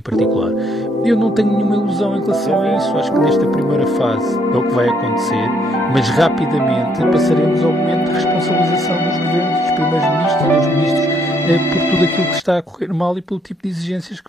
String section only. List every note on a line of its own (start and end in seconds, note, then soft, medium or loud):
0.16 3.13 C3 medium
0.16 3.13 A3 medium
0.16 6.98 C4 medium
0.16 3.13 G4 medium
3.15 6.97 A#2 medium
3.15 10.40 G3 medium
3.15 6.98 F4 medium
7.01 10.41 E3 medium
7.01 10.41 D4 medium
7.01 10.41 F#5 medium
10.44 12.40 D3 medium
10.44 12.40 F3 medium
10.44 12.40 C4 medium
10.44 12.40 E5 medium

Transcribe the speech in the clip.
particular. Eu não tenho nenhuma ilusão em relação a isso. Acho que nesta primeira fase é o que vai acontecer, mas rapidamente passaremos ao momento de responsabilização dos governos, dos primeiros ministros e dos ministros eh, por tudo aquilo que está a correr mal e pelo tipo de exigências que